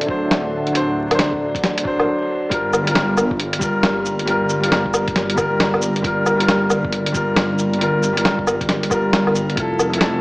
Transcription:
0.00 2.07 D1 medium
0.00 0.06 F#3 medium
0.00 0.08 D4 medium
0.00 2.08 D4 medium
0.00 2.08 A4 medium
0.00 0.10 C5 medium
0.00 0.23 C5 medium
0.00 2.08 E5 medium
0.00 2.08 F#5 medium
0.00 2.08 A5 medium
0.00 closed hi-hat medium
0.06 0.23 F#3 medium
0.06 0.24 D4 medium
0.06 kick medium
0.10 0.25 C5 medium
0.31 snare medium
0.31 closed hi-hat medium
0.67 closed hi-hat soft
0.72 1.05 F#3 medium
0.72 1.07 D4 medium
0.72 closed hi-hat medium
0.76 1.08 C5 medium
1.07 1.81 F#3 medium
1.11 1.83 D4 medium
1.11 1.85 C5 medium
1.11 closed hi-hat medium
1.11 low woodblock medium
1.19 snare loud
1.19 closed hi-hat medium
1.33 kick medium
1.55 kick loud
1.55 closed hi-hat soft
1.64 snare medium
1.64 closed hi-hat medium
1.78 closed hi-hat medium
1.83 1.99 F#3 medium
1.83 2.00 D4 medium
1.83 2.01 C5 medium
1.83 kick loud
2.00 low woodblock medium
2.49 9.55 G1 medium
2.49 2.82 G3 medium
2.49 9.57 G3 medium
2.49 2.84 F4 medium
2.49 2.85 A#4 medium
2.49 kick loud
2.49 closed hi-hat medium
2.73 cabasa medium
2.73 low woodblock medium
2.84 3.57 G3 medium
2.84 3.59 F4 medium
2.84 closed hi-hat medium
2.91 3.62 A#4 medium
2.95 snare loud
2.95 closed hi-hat medium
3.12 9.57 A#4 medium
3.17 cabasa medium
3.17 low woodblock medium
3.31 kick loud
3.40 closed hi-hat medium
3.53 closed hi-hat medium
3.59 3.75 G3 medium
3.59 3.76 F4 medium
3.59 kick loud
3.59 cabasa medium
3.63 3.78 A#4 loud
3.83 snare loud
3.83 closed hi-hat medium
4.06 cabasa medium
4.19 closed hi-hat soft
4.26 4.58 G3 medium
4.26 4.60 F4 medium
4.26 4.61 A#4 medium
4.26 closed hi-hat medium
4.49 cabasa medium
4.60 5.34 G3 medium
4.60 closed hi-hat medium
4.64 5.36 F4 medium
4.64 5.38 A#4 medium
4.72 snare loud
4.72 closed hi-hat medium
4.86 kick medium
4.94 cabasa medium
4.94 low woodblock medium
5.08 kick loud
5.08 closed hi-hat soft
5.16 snare medium
5.16 closed hi-hat medium
5.30 closed hi-hat medium
5.36 5.52 G3 medium
5.36 5.53 F4 medium
5.36 kick loud
5.36 cabasa medium
5.36 low woodblock medium
5.40 5.54 A#4 loud
5.60 snare loud
5.60 closed hi-hat medium
5.74 low woodblock medium
5.82 cabasa medium
5.96 closed hi-hat soft
6.02 6.34 G3 medium
6.02 6.37 F4 medium
6.02 6.38 A#4 loud
6.02 kick loud
6.02 closed hi-hat medium
6.26 cabasa medium
6.26 low woodblock medium
6.36 7.10 G3 medium
6.40 7.12 F4 medium
6.40 7.14 A#4 medium
6.40 closed hi-hat medium
6.49 snare loud
6.49 closed hi-hat medium
6.70 cabasa medium
6.70 low woodblock medium
6.85 kick loud
6.93 closed hi-hat medium
7.06 closed hi-hat medium
7.12 7.29 G3 medium
7.12 7.30 F4 medium
7.12 7.30 A#4 loud
7.12 kick loud
7.12 cabasa medium
7.36 snare loud
7.36 closed hi-hat medium
7.59 cabasa medium
7.73 closed hi-hat soft
7.78 8.11 G3 medium
7.78 8.13 F4 medium
7.78 8.14 A#4 loud
7.78 closed hi-hat medium
8.03 cabasa medium
8.13 8.87 G3 medium
8.17 8.89 F4 medium
8.17 8.91 A#4 medium
8.17 closed hi-hat medium
8.25 snare loud
8.25 closed hi-hat medium
8.39 kick medium
8.47 cabasa medium
8.47 low woodblock medium
8.61 kick loud
8.61 closed hi-hat soft
8.69 snare medium
8.69 closed hi-hat medium
8.83 closed hi-hat medium
8.90 9.05 G3 medium
8.90 9.07 F4 medium
8.90 kick loud
8.90 cabasa medium
8.90 low woodblock medium
8.94 9.08 A#4 loud
9.13 snare loud
9.13 closed hi-hat medium
9.27 low woodblock medium
9.35 cabasa medium
9.50 closed hi-hat soft
9.56 10.21 F1 medium
9.56 9.88 F3 medium
9.56 10.21 F3 medium
9.56 9.90 E4 medium
9.56 9.91 A4 loud
9.56 kick loud
9.56 closed hi-hat medium
9.78 10.21 G5 medium
9.78 cabasa medium
9.78 low woodblock medium
9.90 10.21 F3 medium
9.90 10.21 E4 medium
9.90 10.21 C5 medium
9.90 closed hi-hat medium
9.98 10.21 A4 medium
9.98 snare loud
9.98 closed hi-hat medium

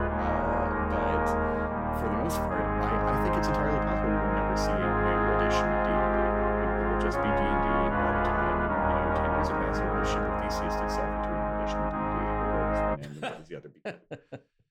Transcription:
0.09 1.65 D#1 medium
0.09 1.65 D#2 medium
0.09 1.65 G#3 soft
0.09 1.65 A#3 soft
0.09 1.65 D#4 soft
0.09 1.65 A#4 medium
1.69 2.47 D#1 soft
1.69 2.47 D#2 soft
1.69 2.46 G3 soft
1.69 2.47 A#3 soft
1.69 2.47 D#4 soft
2.49 4.76 G#1 medium
2.49 4.76 G#2 medium
2.49 4.76 G#3 soft
2.49 4.76 C4 soft
2.49 4.76 D#4 soft
2.49 3.25 G#4 medium
3.26 4.01 C5 medium
4.04 4.78 A#4 medium
4.80 7.09 G#1 medium
4.80 7.08 G#2 medium
4.80 7.08 G#3 medium
4.80 7.08 C4 medium
4.80 6.31 F4 medium
4.80 5.91 G#4 loud
5.94 6.27 G4 loud
6.33 7.10 F4 medium
7.12 7.88 C#1 medium
7.12 7.88 C#2 medium
7.12 7.88 G#3 medium
7.12 7.88 C#4 medium
7.12 7.88 F4 medium
7.12 7.88 C#5 loud
7.90 8.66 D1 medium
7.90 8.66 D2 medium
7.90 8.66 G#3 soft
7.90 8.66 D4 medium
7.90 8.66 F4 soft
7.90 8.66 B4 loud
8.68 9.46 D#1 medium
8.68 9.46 D#2 medium
8.68 9.46 G3 soft
8.68 9.46 C#4 soft
8.68 9.46 D#4 soft
8.68 9.46 A#4 medium
9.48 11.89 G#1 soft
9.48 11.88 G#2 soft
9.48 11.88 G#3 soft
9.48 11.88 C4 soft
9.48 11.88 D#4 soft
9.48 10.27 A#4 medium
10.29 11.09 G#4 medium
11.92 12.97 G#1 medium
11.92 12.97 G#2 medium
11.92 12.97 G#3 soft
11.92 12.97 C4 soft
11.92 12.97 D#4 soft
11.92 12.50 G#4 medium
12.52 12.69 A#4 medium
12.71 12.97 C5 medium

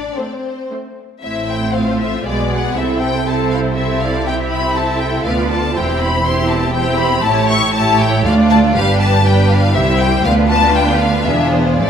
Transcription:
0.00 0.16 D4 medium
0.00 0.15 D5 medium
0.16 0.57 A3 soft
0.16 0.70 C4 soft
0.16 0.57 C4 soft
0.16 0.25 C5 soft
0.25 0.32 D5 soft
0.34 0.72 C5 soft
0.71 1.11 A3 soft
0.71 1.11 C4 soft
1.23 2.22 A1 medium
1.23 2.21 A2 soft
1.23 2.22 A3 soft
1.23 2.22 C4 soft
1.23 1.71 E4 soft
1.23 2.21 C5 medium
1.23 1.47 E5 medium
1.51 1.76 G5 medium
1.76 2.26 F4 soft
1.76 2.01 F5 medium
2.01 2.26 E5 medium
2.25 2.76 B1 soft
2.25 2.76 B2 medium
2.25 2.77 G#3 soft
2.25 2.76 B3 soft
2.25 2.76 G#4 soft
2.25 2.76 D5 medium
2.25 2.51 D5 medium
2.53 2.77 F#5 medium
2.76 5.22 C2 medium
2.76 5.22 C3 medium
2.76 3.25 C4 soft
2.76 3.26 E4 soft
2.76 3.26 A4 soft
2.76 3.26 C5 soft
2.76 3.02 E5 medium
3.00 3.25 G5 medium
3.27 3.75 C4 soft
3.27 3.75 E4 medium
3.27 3.75 A4 soft
3.27 3.76 C5 soft
3.27 3.52 A5 medium
3.51 3.59 F5 medium
3.75 4.25 C4 soft
3.75 4.25 E4 soft
3.75 4.26 A4 soft
3.75 3.85 C5 medium
3.75 4.00 E5 medium
4.01 4.26 D5 soft
4.01 4.26 F5 medium
4.26 5.24 C4 medium
4.26 5.24 E4 soft
4.26 4.76 G4 medium
4.26 5.25 E5 medium
4.26 4.35 G5 medium
4.51 4.76 B5 medium
4.75 5.24 A4 soft
4.75 5.01 A5 medium
5.00 5.25 G5 medium
5.25 5.74 D2 medium
5.25 5.75 B3 medium
5.25 5.75 F4 medium
5.25 5.50 B4 medium
5.25 5.75 D5 medium
5.25 5.49 F5 medium
5.50 5.75 A4 medium
5.50 5.75 A5 medium
5.75 7.25 E1 medium
5.75 7.25 E2 medium
5.75 6.23 C4 medium
5.75 6.22 E4 medium
5.75 6.24 G4 medium
5.75 6.24 C5 medium
5.75 6.00 G5 medium
6.00 6.25 B5 medium
6.23 6.73 C4 medium
6.23 6.73 E4 medium
6.23 6.74 G4 medium
6.23 6.74 C5 medium
6.23 6.50 C6 medium
6.50 6.75 A5 medium
6.74 7.24 C4 medium
6.74 7.23 E4 medium
6.74 7.24 G4 medium
6.74 7.24 C5 medium
6.74 6.99 G5 medium
6.98 7.24 B5 medium
7.25 8.23 A1 medium
7.25 8.23 A2 medium
7.25 7.73 A3 medium
7.25 7.74 E4 medium
7.25 7.75 G4 medium
7.25 7.75 C#5 medium
7.25 7.50 A5 medium
7.50 7.74 C#6 medium
7.75 8.24 A3 medium
7.75 8.24 E4 medium
7.75 8.25 G4 medium
7.75 8.25 C#5 medium
7.75 7.99 A5 medium
8.01 8.25 G5 medium
8.25 8.75 D2 medium
8.25 8.74 A3 medium
8.25 8.74 D4 medium
8.25 8.76 F4 medium
8.25 8.75 D5 medium
8.25 8.33 F5 medium
8.50 8.58 A5 medium
8.75 9.75 G1 medium
8.75 9.75 G2 medium
8.75 9.24 G3 medium
8.75 9.24 D4 medium
8.75 9.24 G4 medium
8.75 9.24 B4 medium
8.75 9.00 F5 loud
9.02 9.25 A5 medium
9.25 9.73 G3 medium
9.25 9.74 D4 medium
9.25 9.74 G4 medium
9.25 9.74 B4 medium
9.25 9.51 G5 medium
9.51 9.75 F5 medium
9.74 10.25 C2 medium
9.74 10.24 G3 medium
9.74 10.25 E4 medium
9.74 10.25 G4 medium
9.74 10.25 C5 medium
9.74 10.00 E5 medium
10.01 10.26 G5 medium
10.24 11.25 D2 medium
10.24 11.26 B3 medium
10.24 11.25 D4 medium
10.24 11.26 F4 medium
10.24 11.27 B4 medium
10.24 10.33 F5 medium
10.50 10.75 A5 medium
10.76 11.01 G5 medium
10.99 11.26 F5 medium
11.25 11.80 E1 medium
11.25 11.80 E2 medium
11.25 11.79 B3 medium
11.25 11.79 D4 medium
11.25 11.79 F4 medium
11.25 11.80 G#4 medium
11.25 11.52 E5 medium
11.52 11.79 C5 medium
11.78 11.89 A1 medium
11.78 11.89 A2 medium
11.78 11.89 A3 medium
11.78 11.89 C4 soft
11.78 11.89 E4 medium
11.78 11.89 A4 medium
11.78 11.89 D5 medium

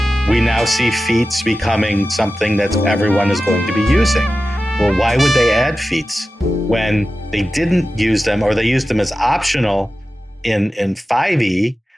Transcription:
0.00 0.53 C2 medium
0.00 1.61 A3 soft
0.00 6.37 A3 medium
0.00 1.62 C4 soft
0.00 1.62 D4 medium
0.00 1.61 E4 medium
0.00 1.62 F4 soft
0.00 0.32 G#4 loud
0.00 1.63 C5 medium
0.00 1.62 G5 medium
0.00 6.37 G5 medium
0.00 6.37 D6 loud
0.30 1.31 A4 medium
0.57 1.58 E2 medium
0.57 brush sweep soft
0.57 snare soft
0.57 hi-hat pedal medium
1.61 2.67 F2 medium
1.61 brush sweep soft
2.69 3.82 F#2 medium
2.69 3.46 A3 medium
2.69 6.41 D4 medium
2.69 6.41 E4 medium
2.69 6.41 G4 medium
2.69 brush sweep soft
2.69 snare soft
2.69 hi-hat pedal medium
2.74 6.43 C5 medium
3.09 3.38 A#4 medium
3.37 3.69 C5 medium
3.46 6.41 A3 soft
3.46 6.41 C4 soft
3.46 6.42 F4 soft
3.46 snare soft
3.51 6.42 A4 soft
3.68 3.96 C#5 medium
3.86 5.95 C2 medium
3.86 brush sweep soft
3.86 snare soft
3.94 4.29 D5 loud
4.28 4.59 F4 medium
4.58 4.91 A4 loud
4.89 5.09 C5 medium
5.08 brush sweep soft
5.08 snare soft
5.08 hi-hat pedal soft
5.19 5.70 D5 loud
5.99 muted upright bass stroke soft
6.40 10.47 F1 medium
6.40 10.51 F2 medium
6.40 10.52 F3 medium
6.40 10.48 D4 medium
6.40 10.53 D4 soft
6.40 10.53 G4 soft
6.40 10.48 A4 medium
6.40 10.48 G5 medium
6.40 kick medium
6.40 open hi-hat medium
6.44 10.54 A4 medium

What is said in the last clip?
we now see feats becoming something that everyone is going to be using. Well, why would they add feats when they didn't use them or they used them as optional in, in 5e?